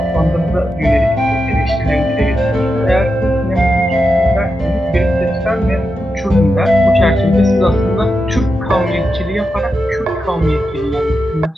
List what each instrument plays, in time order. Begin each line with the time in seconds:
Already playing: nylon-string guitar F2 A3, pan flute D5
0.14 nylon-string guitar F3, bombo low
0.48 nylon-string guitar A3, bombo low
0.82 nylon-string guitar A2, pan flute E5, bombo low
1.16 nylon-string guitar C4, pan flute G5
1.51 nylon-string guitar A3, bombo low
1.69 pan flute E5
1.85 nylon-string guitar C4, pan flute D5, bombo low
2.19 nylon-string guitar A2, bombo low
2.37 pan flute C5
2.53 nylon-string guitar C4, pan flute A4, bombo low
2.87 nylon-string guitar A3, pan flute C5, bombo low
3.22 nylon-string guitar C4, bombo low
3.56 nylon-string guitar F2, pan flute F5, bombo low
3.91 nylon-string guitar C4, pan flute E5
4.26 nylon-string guitar A3, bombo low
4.59 nylon-string guitar C4, pan flute D5, bombo low
4.93 nylon-string guitar F2, pan flute C5, bombo low
5.27 nylon-string guitar C4
5.40 pan flute C5
5.47 pan flute A4
5.62 nylon-string guitar A3, bombo low
5.96 nylon-string guitar C4
6.30 nylon-string guitar G2, pan flute B4, bombo low
6.65 nylon-string guitar B3, pan flute E5
6.99 nylon-string guitar G3, bombo low
7.16 pan flute D5
7.33 nylon-string guitar B3, pan flute B4, bombo low
7.66 nylon-string guitar A2, bombo low
7.71 pan flute A4
8.01 nylon-string guitar E4, bombo low
8.35 nylon-string guitar C4, bombo low
8.69 nylon-string guitar E4, pan flute C5, bombo rim, bombo low
8.86 pan flute D5
9.04 bombo low
9.37 pan flute D5
9.55 pan flute C5, bombo low
9.72 pan flute A4, bombo low
10.06 pan flute F4, bombo rim
10.24 pan flute G4
10.41 pan flute A4, bombo low
10.75 pan flute G4
10.92 pan flute A4, bombo low
11.09 bombo low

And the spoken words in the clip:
andımıza yönelik eleştirilerini dile getirmiştir. Eğer siz ne mutlu Türk'üm derseniz birisi de çıkar ne mutlu Kürdüm der. Bu çerçevede siz aslında Türk kavmiyetçiliği yaparak Kürt kavmiyetçiliği yani tırnak